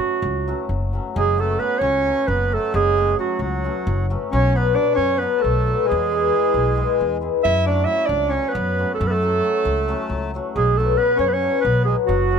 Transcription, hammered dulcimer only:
0.00 0.46 F#3 soft
0.00 0.14 A3 soft
0.00 0.14 C#4 soft
0.00 0.15 F#4 soft
0.48 0.92 F#3 medium
0.48 0.61 A3 medium
0.48 0.61 C#4 medium
0.48 0.61 F#4 medium
0.93 1.21 F#3 medium
0.93 1.07 A3 medium
0.93 1.08 C#4 medium
0.93 1.07 F#4 medium
1.38 1.58 F#3 medium
1.38 1.52 A3 medium
1.38 1.52 C#4 medium
1.38 1.52 F#4 medium
1.59 2.04 F#3 medium
1.59 1.73 A3 medium
1.59 1.74 C#4 soft
1.59 1.74 F#4 medium
2.06 2.50 F#3 medium
2.06 2.19 A3 medium
2.06 2.19 C#4 medium
2.06 2.20 F#4 medium
2.51 2.96 F#3 soft
2.51 2.65 A3 medium
2.51 2.65 C#4 medium
2.51 2.66 F#4 medium
2.97 3.18 F#3 medium
2.97 3.10 A3 medium
2.97 3.10 C#4 medium
2.97 3.11 F#4 medium
3.19 3.63 F#3 medium
3.19 3.32 A3 soft
3.19 3.32 C#4 soft
3.19 3.32 F#4 medium
3.64 4.09 F#3 medium
3.64 3.77 A3 medium
3.64 3.78 C#4 medium
3.64 3.78 F#4 medium
4.10 4.37 F#3 medium
4.10 4.23 A3 medium
4.10 4.23 C#4 medium
4.10 4.24 F#4 medium
4.55 4.75 F#3 medium
4.55 4.68 B3 medium
4.55 4.69 D4 medium
4.55 4.69 F#4 medium
4.76 5.20 F#3 medium
4.76 4.89 B3 medium
4.76 4.89 D4 soft
4.76 4.90 F#4 medium
5.21 5.65 F#3 medium
5.21 5.34 B3 medium
5.21 5.35 D4 medium
5.21 5.35 F#4 medium
5.66 5.94 F#3 medium
5.66 5.80 B3 medium
5.66 5.80 D4 medium
5.66 5.81 F#4 medium
6.11 6.31 G#3 medium
6.11 6.25 B3 medium
6.11 6.25 E4 medium
6.11 6.25 G#4 medium
6.32 6.75 G#3 soft
6.32 6.45 B3 soft
6.32 6.46 E4 medium
6.32 6.46 G#4 medium
6.76 7.20 G#3 medium
6.76 6.90 B3 medium
6.76 6.90 E4 medium
6.76 6.91 G#4 medium
7.21 7.50 G#3 medium
7.21 7.35 B3 medium
7.21 7.35 E4 medium
7.21 7.36 G#4 medium
7.66 7.84 F#3 medium
7.66 7.79 A3 medium
7.66 7.79 C#4 medium
7.66 7.80 F#4 medium
7.85 8.30 F#3 medium
7.85 8.00 A3 medium
7.85 8.00 C#4 soft
7.85 8.00 F#4 medium
8.31 8.78 F#3 medium
8.31 8.45 A3 medium
8.31 8.46 C#4 medium
8.31 8.46 F#4 medium
8.79 9.21 F#3 medium
8.79 8.92 A3 medium
8.79 8.92 C#4 medium
8.79 8.92 F#4 medium
9.22 9.41 F#3 medium
9.22 9.35 A3 medium
9.22 9.36 C#4 medium
9.22 9.36 F#4 medium
9.42 9.87 F#3 medium
9.42 9.56 A3 medium
9.42 9.56 C#4 soft
9.42 9.57 F#4 medium
9.88 10.33 F#3 medium
9.88 10.01 A3 medium
9.88 10.01 C#4 medium
9.88 10.02 F#4 medium
10.34 10.60 F#3 medium
10.34 10.47 A3 medium
10.34 10.47 C#4 medium
10.34 10.48 F#4 medium
10.79 10.96 F#3 medium
10.79 10.91 B3 medium
10.79 10.91 D4 medium
10.79 10.91 F#4 medium
10.97 11.41 F#3 medium
10.97 11.10 B3 medium
10.97 11.11 D4 soft
10.97 11.11 F#4 medium
11.42 11.85 F#3 medium
11.42 11.56 B3 medium
11.42 11.56 D4 medium
11.42 11.56 F#4 medium
11.87 12.14 F#3 medium
11.87 12.00 B3 soft
11.87 12.01 D4 soft
11.87 12.01 F#4 medium
12.31 12.39 F#3 medium
12.31 12.39 A3 medium
12.31 12.39 C#4 medium
12.31 12.39 F#4 medium

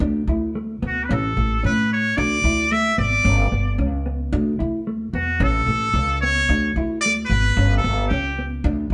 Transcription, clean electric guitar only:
0.01 0.21 D4 loud
0.29 0.49 E4 medium
0.55 0.75 A3 medium
0.82 1.02 B3 medium
1.09 1.29 C#4 medium
1.37 1.57 A3 medium
1.63 1.83 C#4 medium
2.17 2.37 D4 loud
2.45 2.64 E4 medium
2.72 2.91 A3 medium
2.98 3.18 B3 medium
3.24 3.44 C#4 medium
3.52 3.72 B3 medium
3.79 3.99 C#4 medium
4.06 4.26 B3 medium
4.33 4.53 D4 loud
4.59 4.79 E4 medium
4.87 5.07 A3 medium
5.15 5.34 B3 medium
5.41 5.61 C#4 medium
5.68 5.88 A3 medium
5.96 muted clean electric guitar stroke medium
6.23 6.42 B3 medium
6.50 6.70 D4 loud
6.78 6.97 E4 medium
7.06 7.24 A3 medium
7.31 7.50 B3 medium
7.59 7.78 C#4 loud
7.84 8.04 B3 medium
8.11 8.31 C#4 medium
8.39 8.58 B3 medium
8.65 8.85 D4 loud

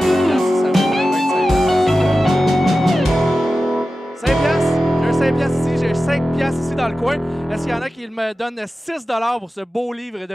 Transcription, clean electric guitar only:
0.01 0.73 F#2 medium
0.01 0.73 C#3 medium
0.01 0.36 F#3 medium
0.01 0.37 A#3 medium
0.01 0.37 C#4 medium
0.01 0.38 F#4 medium
0.37 0.73 F#3 medium
0.37 0.74 A#3 medium
0.37 0.74 C#4 medium
0.37 0.74 F#4 medium
0.74 1.30 F#2 medium
0.74 1.30 C#3 medium
0.74 0.93 F#3 medium
0.74 0.92 A#3 medium
0.74 0.92 C#4 medium
0.74 0.91 F#4 medium
0.92 1.10 F#3 soft
0.92 1.11 A#3 medium
0.92 1.11 C#4 medium
0.92 1.11 F#4 medium
1.11 muted clean electric guitar stroke soft
1.29 1.68 F#3 soft
1.29 1.67 A#3 medium
1.29 1.66 C#4 medium
1.29 1.66 F#4 medium
1.67 1.84 F#3 medium
1.67 1.85 A#3 medium
1.67 1.86 C#4 medium
1.67 1.87 F#4 medium
1.86 2.06 F#3 medium
1.86 2.05 A#3 medium
1.86 2.04 C#4 medium
1.86 2.04 F#4 medium
2.05 2.23 F#3 soft
2.05 2.24 A#3 medium
2.05 2.24 C#4 soft
2.05 2.25 F#4 medium
2.24 3.02 F#2 medium
2.24 3.02 C#3 medium
2.24 2.63 F#3 medium
2.24 2.63 A#3 medium
2.24 2.64 C#4 medium
2.24 2.64 F#4 medium
2.64 2.84 F#3 medium
2.64 2.84 A#3 medium
2.64 2.83 C#4 medium
2.64 2.82 F#4 medium
2.84 3.03 F#3 soft
2.84 3.03 A#3 medium
2.84 3.02 C#4 medium
2.84 3.02 F#4 medium
3.03 3.81 E2 medium
3.03 3.81 B2 medium
3.03 3.81 E3 medium
3.03 3.81 G#3 medium
3.03 3.81 B3 medium
3.08 3.81 E4 medium
4.24 7.77 E2 medium
4.24 7.77 B2 medium
4.24 7.78 E3 medium
4.24 7.78 G#3 medium
4.24 7.78 B3 medium
4.24 7.79 E4 medium

